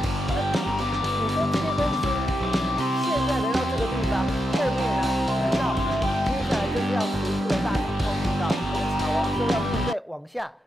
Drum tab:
HH |o-o-o-o-o-o-o-o-|o-o-o-o-o-o-o-o-|o-o-o-o-o-o-o-o-|o-o-o-o-o-o-o-o-|
SD |----o--o----o--o|----o-------o---|----o-------o--o|----o-------o---|
BD |o-o-----------o-|o-o-----------o-|o-o-----------o-|o-o-----------o-|

HH |o-o-o-o-o-o-o-o-|
SD |----o-------o--o|
BD |o-o-----------o-|